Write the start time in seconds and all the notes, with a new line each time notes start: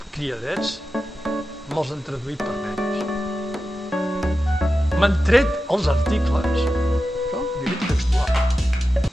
0.56 A3 D4 C#5, kick
0.94 A3 D4 C#5
1.25 A3 D4 C#5, kick
1.71 kick
2.40 G#3 F#4 D5, kick
2.78 G#3 F#4 D5, kick
3.01 kick
3.08 G#3 F#4 D5
3.54 kick
3.92 F#3 D4 C#5
4.23 D2 F#3 D4 C#5, kick
4.46 F#5
4.61 D2 F#3 D4 C#5 E5
4.69 E5
4.92 D2 F#3 D4 C#5, kick
5.37 A1 D5, kick
5.83 D2 D5
6.06 C#2 B3 E4 C#5, kick
6.44 C#2 B3 E4 C#5, kick
6.52 B4
6.67 kick
6.75 C#2 B3 E4 C#5
6.90 B4
6.98 B4
7.13 B4
7.66 snare
7.82 snare
7.89 B1, kick, closed hi-hat, crash
8.12 F#5, open hi-hat
8.27 B1 E5, finger snap, closed hi-hat
8.35 E5, clap
8.50 closed hi-hat
8.58 B1, kick, open hi-hat
8.73 finger snap, closed hi-hat
8.81 closed hi-hat
8.96 high bongo
9.04 F#1 D5, kick, open hi-hat